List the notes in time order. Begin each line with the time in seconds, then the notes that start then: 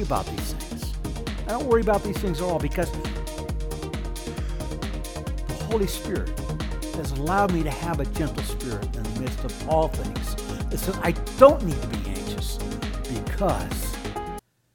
Already playing: D#3 D#4 F4 A#4
0.05 D#3, closed hi-hat, cabasa
0.16 D#2 G4, open hi-hat, cabasa
0.26 D#2 G4, closed hi-hat, cabasa
0.37 D#4, kick, snare, closed hi-hat, cabasa
0.49 D#2 D#4, closed hi-hat, cabasa
0.60 D#4, open hi-hat, cabasa
0.71 D#2 A#3, closed hi-hat, cabasa
0.82 D#4, kick, closed hi-hat, cabasa
0.94 D#3, closed hi-hat, cabasa
1.05 C#2 D#4, kick, open hi-hat, cabasa
1.16 D#2 A#4, closed hi-hat, cabasa
1.27 G4, kick, snare, closed hi-hat, cabasa
1.38 D#2 D#4, closed hi-hat, cabasa
1.49 D#4, open hi-hat, cabasa
1.60 D#2 D#4, closed hi-hat, cabasa
1.71 C#4, kick, closed hi-hat, cabasa
1.82 D#4, closed hi-hat, cabasa
1.94 D#2 D#4, open hi-hat, cabasa
2.05 D#2 D#3, closed hi-hat, cabasa
2.16 D#4, kick, snare, closed hi-hat, cabasa
2.27 D#2 A#4, closed hi-hat, cabasa
2.38 D#4, open hi-hat, cabasa
2.49 D#2 D#4, closed hi-hat, cabasa
2.60 C#4, kick, closed hi-hat, cabasa
2.71 D#4, closed hi-hat, cabasa
2.82 C#2 D#4, kick, open hi-hat, cabasa
2.94 D#2 D#3, closed hi-hat, cabasa
3.05 D#4, kick, snare, closed hi-hat, cabasa
3.15 D#2 A#4, closed hi-hat, cabasa
3.27 D#4, open hi-hat, cabasa
3.38 D#2 D#4, closed hi-hat, cabasa
3.49 D#4 C5, kick, closed hi-hat, cabasa
3.60 D#3, closed hi-hat, cabasa
3.71 D#2 G4, open hi-hat, cabasa
3.82 D#2 G4, closed hi-hat, cabasa
3.93 D#4, kick, snare, closed hi-hat, cabasa
4.05 D#2 D#4, closed hi-hat, cabasa
4.16 D#4, open hi-hat, cabasa
4.26 D#2 A#3, closed hi-hat, cabasa
4.37 D#4, kick, closed hi-hat, cabasa
4.49 D#3, closed hi-hat, cabasa
4.60 C#2 D#4, kick, open hi-hat, cabasa
4.71 D#2 A#4, closed hi-hat, cabasa
4.82 G4, kick, snare, closed hi-hat, cabasa
4.93 D#2 D#4, closed hi-hat, cabasa
5.04 D#4, open hi-hat, cabasa
5.16 D#2 D#4, closed hi-hat, cabasa
5.27 C#4, kick, closed hi-hat, cabasa
5.38 D#4, closed hi-hat, cabasa
5.49 D#2 D#4, open hi-hat, cabasa
5.60 D#2 D#3, closed hi-hat, cabasa
5.71 D#4, kick, snare, closed hi-hat, cabasa
5.82 D#2 A#4, closed hi-hat, cabasa
5.93 D#4, open hi-hat, cabasa
6.05 D#2 D#4, closed hi-hat, cabasa
6.15 C#4, kick, closed hi-hat, cabasa
6.27 D#4, closed hi-hat, cabasa
6.37 C#2 D#4, kick, open hi-hat, cabasa
6.49 D#2 D#3, closed hi-hat, cabasa
6.60 D#4, kick, snare, closed hi-hat, cabasa
6.71 D#2 A#4, closed hi-hat, cabasa
6.82 D#4, open hi-hat, cabasa
6.93 C#2 D#4, closed hi-hat, cabasa
7.05 G#3 A#3 C4 G#4, kick, closed hi-hat, cabasa
7.15 G#3, closed hi-hat, cabasa
7.26 G#1 C5, open hi-hat, cabasa
7.38 G#1 C5, closed hi-hat, cabasa
7.49 G#4, kick, snare, closed hi-hat, cabasa
7.60 G#1 G#4, closed hi-hat, cabasa
7.71 G#4, open hi-hat, cabasa
7.82 G#1 D#4, closed hi-hat, cabasa
7.94 G#4, kick, closed hi-hat, cabasa
8.05 G#3, closed hi-hat, cabasa
8.16 D#1 G#4, kick, open hi-hat, cabasa
8.27 G#1 D#5, closed hi-hat, cabasa
8.38 C5, kick, snare, closed hi-hat, cabasa
8.49 G#1 G#4, closed hi-hat, cabasa
8.60 G#4, open hi-hat, cabasa
8.71 G#1 G#4, closed hi-hat, cabasa
8.82 G4, kick, closed hi-hat, cabasa
8.94 G#4, closed hi-hat, cabasa
9.05 G#1 G#4, open hi-hat, cabasa
9.16 G#1 G#3, closed hi-hat, cabasa
9.27 G#4, kick, snare, closed hi-hat, cabasa
9.37 G#1 D#5, closed hi-hat, cabasa
9.49 G#4, open hi-hat, cabasa
9.60 G#1 G#4, closed hi-hat, cabasa
9.71 G4, kick, closed hi-hat, cabasa
9.82 G#4, closed hi-hat, cabasa
9.94 D#1 G#4, kick, open hi-hat, cabasa
10.05 G#1 G#3, closed hi-hat, cabasa
10.16 G#4, kick, snare, closed hi-hat, cabasa
10.27 G#1 D#5, closed hi-hat, cabasa
10.38 G#4, open hi-hat, cabasa
10.49 G#1 G#4, closed hi-hat, cabasa
10.60 G#4, kick, closed hi-hat, cabasa
10.71 G#3, closed hi-hat, cabasa
10.82 G#1 C5, open hi-hat, cabasa
10.93 G#1 C5, closed hi-hat, cabasa
11.05 G#4, kick, snare, closed hi-hat, cabasa
11.16 G#1 G#4, closed hi-hat, cabasa
11.27 G#4, open hi-hat, cabasa
11.38 G#1 D#4, closed hi-hat, cabasa
11.49 G#4, kick, closed hi-hat, cabasa
11.60 G#3, closed hi-hat, cabasa
11.71 D#1 G#4, kick, open hi-hat, cabasa
11.82 G#1 D#5, closed hi-hat, cabasa
11.93 C5, kick, snare, closed hi-hat, cabasa
12.05 G#1 G#4, closed hi-hat, cabasa
12.15 G#4, open hi-hat, cabasa
12.27 G#1 G#4, closed hi-hat, cabasa
12.38 G4, kick, closed hi-hat, cabasa
12.49 G#4, closed hi-hat, cabasa
12.59 G#1 G#4, open hi-hat, cabasa
12.71 G#1 G#3, closed hi-hat, cabasa
12.82 G#4, kick, snare, closed hi-hat, cabasa
12.93 G#1 D#5, closed hi-hat, cabasa
13.04 G#4, open hi-hat, cabasa
13.16 G#1 G#4, closed hi-hat, cabasa
13.27 G4, kick, closed hi-hat, cabasa
13.37 G#4, closed hi-hat, cabasa
13.49 D#1 G#5, kick, snare, open hi-hat, cabasa
13.60 G#1 G#5, closed hi-hat, cabasa
13.71 G4, kick, snare, closed hi-hat, cabasa
13.82 G#1 C5, snare, closed hi-hat, cabasa
13.93 G#5, snare, open hi-hat, cabasa
14.05 G#1 G#4, snare, closed hi-hat, cabasa
14.16 F1 F3 G#3 C4 F4 G#4, impact, cabasa
14.26 F3, cabasa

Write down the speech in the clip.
about these things. I don't worry about these things at all because the Holy Spirit has allowed me to have a gentle spirit in the midst of all things that says I don't need to be anxious because